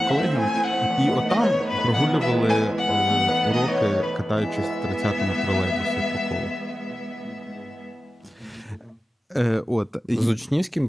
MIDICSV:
0, 0, Header, 1, 5, 480
1, 0, Start_track
1, 0, Key_signature, 4, "major"
1, 0, Tempo, 535714
1, 802, Time_signature, 2, 2, 24, 8
1, 2239, Tempo, 597015
1, 3199, Tempo, 672646
1, 7954, End_track
2, 0, Start_track
2, 0, Title_t, "Violin"
2, 0, Program_c, 0, 40
2, 0, Note_on_c, 0, 78, 106
2, 83, Note_on_c, 0, 76, 93
2, 96, Note_off_c, 0, 78, 0
2, 325, Note_off_c, 0, 76, 0
2, 330, Note_on_c, 0, 80, 108
2, 572, Note_on_c, 0, 78, 98
2, 586, Note_off_c, 0, 80, 0
2, 1156, Note_off_c, 0, 78, 0
2, 1161, Note_on_c, 0, 75, 100
2, 1207, Note_off_c, 0, 75, 0
2, 1266, Note_on_c, 0, 73, 111
2, 1497, Note_off_c, 0, 73, 0
2, 1503, Note_on_c, 0, 71, 123
2, 1731, Note_off_c, 0, 71, 0
2, 1736, Note_on_c, 0, 78, 127
2, 1808, Note_off_c, 0, 78, 0
2, 1982, Note_on_c, 0, 76, 119
2, 2054, Note_off_c, 0, 76, 0
2, 2234, Note_on_c, 0, 80, 125
2, 2299, Note_off_c, 0, 80, 0
2, 2467, Note_on_c, 0, 78, 127
2, 3058, Note_off_c, 0, 78, 0
2, 3069, Note_on_c, 0, 75, 100
2, 3198, Note_on_c, 0, 73, 106
2, 3209, Note_off_c, 0, 75, 0
2, 3434, Note_off_c, 0, 73, 0
2, 3439, Note_on_c, 0, 71, 87
2, 3496, Note_off_c, 0, 71, 0
2, 3673, Note_on_c, 0, 76, 109
2, 6140, Note_off_c, 0, 76, 0
2, 7954, End_track
3, 0, Start_track
3, 0, Title_t, "Grand piano"
3, 0, Program_c, 1, 0
3, 0, Note_on_c, 1, 57, 59
3, 0, Note_on_c, 1, 64, 58
3, 6, Note_on_c, 1, 72, 62
3, 26, Control_c, 1, 64, 127
3, 144, Note_off_c, 1, 57, 0
3, 146, Note_off_c, 1, 64, 0
3, 149, Note_off_c, 1, 72, 0
3, 164, Note_on_c, 1, 57, 56
3, 167, Note_on_c, 1, 64, 55
3, 171, Note_on_c, 1, 72, 58
3, 306, Note_off_c, 1, 57, 0
3, 311, Note_off_c, 1, 64, 0
3, 313, Note_off_c, 1, 72, 0
3, 320, Note_on_c, 1, 57, 60
3, 325, Note_on_c, 1, 64, 61
3, 330, Note_on_c, 1, 72, 68
3, 466, Note_off_c, 1, 57, 0
3, 469, Note_off_c, 1, 64, 0
3, 472, Note_off_c, 1, 72, 0
3, 480, Note_on_c, 1, 57, 58
3, 485, Note_on_c, 1, 64, 59
3, 490, Note_on_c, 1, 72, 62
3, 623, Note_off_c, 1, 57, 0
3, 628, Note_off_c, 1, 64, 0
3, 630, Note_off_c, 1, 72, 0
3, 637, Note_on_c, 1, 57, 63
3, 643, Note_on_c, 1, 64, 59
3, 643, Note_on_c, 1, 72, 63
3, 782, Note_off_c, 1, 57, 0
3, 785, Note_off_c, 1, 64, 0
3, 785, Note_off_c, 1, 72, 0
3, 800, Note_on_c, 1, 40, 84
3, 819, Control_c, 1, 64, 0
3, 953, Note_off_c, 1, 40, 0
3, 961, Note_on_c, 1, 57, 67
3, 964, Note_on_c, 1, 63, 67
3, 967, Note_on_c, 1, 71, 70
3, 971, Control_c, 1, 64, 127
3, 1098, Note_off_c, 1, 57, 0
3, 1103, Note_off_c, 1, 63, 0
3, 1105, Note_off_c, 1, 71, 0
3, 1112, Note_on_c, 1, 57, 64
3, 1118, Note_on_c, 1, 63, 61
3, 1123, Note_on_c, 1, 71, 65
3, 1255, Note_off_c, 1, 57, 0
3, 1259, Note_off_c, 1, 63, 0
3, 1262, Note_off_c, 1, 71, 0
3, 1272, Note_on_c, 1, 57, 71
3, 1278, Note_on_c, 1, 63, 66
3, 1283, Note_on_c, 1, 71, 75
3, 1414, Note_off_c, 1, 57, 0
3, 1417, Note_off_c, 1, 63, 0
3, 1421, Note_off_c, 1, 71, 0
3, 1430, Note_on_c, 1, 57, 71
3, 1430, Note_on_c, 1, 63, 67
3, 1438, Note_on_c, 1, 71, 76
3, 1573, Note_off_c, 1, 57, 0
3, 1573, Note_off_c, 1, 63, 0
3, 1577, Note_off_c, 1, 71, 0
3, 1592, Note_on_c, 1, 57, 74
3, 1594, Note_on_c, 1, 63, 75
3, 1597, Note_on_c, 1, 71, 81
3, 1734, Note_off_c, 1, 57, 0
3, 1736, Note_off_c, 1, 63, 0
3, 1737, Note_off_c, 1, 71, 0
3, 1749, Note_on_c, 1, 40, 104
3, 1768, Control_c, 1, 64, 0
3, 1905, Note_off_c, 1, 40, 0
3, 1912, Note_on_c, 1, 56, 72
3, 1913, Note_on_c, 1, 64, 76
3, 1918, Note_on_c, 1, 71, 84
3, 1931, Control_c, 1, 64, 127
3, 2058, Note_off_c, 1, 56, 0
3, 2058, Note_off_c, 1, 64, 0
3, 2061, Note_off_c, 1, 71, 0
3, 2071, Note_on_c, 1, 56, 70
3, 2076, Note_on_c, 1, 64, 74
3, 2077, Note_on_c, 1, 71, 75
3, 2222, Note_off_c, 1, 56, 0
3, 2224, Note_off_c, 1, 64, 0
3, 2225, Note_off_c, 1, 71, 0
3, 2239, Note_on_c, 1, 56, 75
3, 2243, Note_on_c, 1, 64, 77
3, 2248, Note_on_c, 1, 71, 81
3, 2376, Note_off_c, 1, 56, 0
3, 2378, Note_off_c, 1, 64, 0
3, 2381, Note_off_c, 1, 71, 0
3, 2394, Note_on_c, 1, 56, 74
3, 2397, Note_on_c, 1, 64, 69
3, 2400, Note_on_c, 1, 71, 77
3, 2532, Note_off_c, 1, 56, 0
3, 2534, Note_off_c, 1, 64, 0
3, 2535, Note_off_c, 1, 71, 0
3, 2548, Note_on_c, 1, 56, 78
3, 2552, Note_on_c, 1, 64, 77
3, 2553, Note_on_c, 1, 71, 80
3, 2688, Note_off_c, 1, 56, 0
3, 2690, Note_off_c, 1, 64, 0
3, 2691, Note_off_c, 1, 71, 0
3, 2698, Note_on_c, 1, 40, 100
3, 2719, Control_c, 1, 64, 0
3, 2844, Control_c, 1, 64, 127
3, 2856, Note_off_c, 1, 40, 0
3, 2862, Note_on_c, 1, 57, 69
3, 2869, Note_on_c, 1, 63, 69
3, 2870, Note_on_c, 1, 71, 79
3, 3012, Note_off_c, 1, 57, 0
3, 3015, Note_off_c, 1, 63, 0
3, 3016, Note_off_c, 1, 71, 0
3, 3030, Note_on_c, 1, 57, 65
3, 3033, Note_on_c, 1, 63, 63
3, 3034, Note_on_c, 1, 71, 69
3, 3181, Note_off_c, 1, 57, 0
3, 3184, Note_off_c, 1, 63, 0
3, 3185, Note_off_c, 1, 71, 0
3, 3193, Note_on_c, 1, 57, 66
3, 3200, Note_on_c, 1, 63, 65
3, 3201, Note_on_c, 1, 71, 71
3, 3336, Note_off_c, 1, 57, 0
3, 3340, Note_off_c, 1, 63, 0
3, 3340, Note_off_c, 1, 71, 0
3, 3355, Note_on_c, 1, 57, 59
3, 3358, Note_on_c, 1, 63, 60
3, 3360, Note_on_c, 1, 71, 67
3, 3500, Note_off_c, 1, 57, 0
3, 3501, Note_off_c, 1, 63, 0
3, 3502, Note_off_c, 1, 71, 0
3, 3512, Note_on_c, 1, 57, 53
3, 3516, Note_on_c, 1, 63, 57
3, 3519, Note_on_c, 1, 71, 64
3, 3657, Note_off_c, 1, 57, 0
3, 3659, Note_off_c, 1, 63, 0
3, 3661, Note_off_c, 1, 71, 0
3, 3671, Note_on_c, 1, 40, 66
3, 3693, Control_c, 1, 64, 0
3, 3723, Note_on_c, 1, 52, 70
3, 3770, Note_on_c, 1, 56, 66
3, 3819, Note_on_c, 1, 64, 67
3, 3845, Control_c, 1, 64, 127
3, 3870, Note_on_c, 1, 71, 64
3, 3921, Note_on_c, 1, 76, 65
3, 6094, Control_c, 1, 64, 0
3, 6639, Note_off_c, 1, 40, 0
3, 6665, Note_off_c, 1, 52, 0
3, 6688, Note_off_c, 1, 56, 0
3, 6713, Note_off_c, 1, 64, 0
3, 6739, Note_off_c, 1, 71, 0
3, 6764, Note_off_c, 1, 76, 0
3, 7954, End_track
4, 0, Start_track
4, 0, Title_t, "Viola"
4, 0, Program_c, 2, 41
4, 0, Note_on_c, 2, 60, 79
4, 802, Note_on_c, 2, 59, 85
4, 815, Note_off_c, 2, 60, 0
4, 2703, Note_off_c, 2, 59, 0
4, 2710, Note_on_c, 2, 59, 101
4, 3486, Note_off_c, 2, 59, 0
4, 3678, Note_on_c, 2, 59, 88
4, 6143, Note_off_c, 2, 59, 0
4, 7954, End_track
5, 0, Start_track
5, 0, Title_t, "Cello"
5, 0, Program_c, 3, 42
5, 0, Note_on_c, 3, 57, 78
5, 1712, Note_off_c, 3, 57, 0
5, 1748, Note_on_c, 3, 56, 99
5, 2710, Note_on_c, 3, 57, 89
5, 2722, Note_off_c, 3, 56, 0
5, 3501, Note_off_c, 3, 57, 0
5, 3674, Note_on_c, 3, 56, 78
5, 6141, Note_off_c, 3, 56, 0
5, 7954, End_track
0, 0, End_of_file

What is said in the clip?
колегіум. І отам прогулювали е, уроки, катаючись в 30-му тролейбусі по колу. Е, от, З учнівським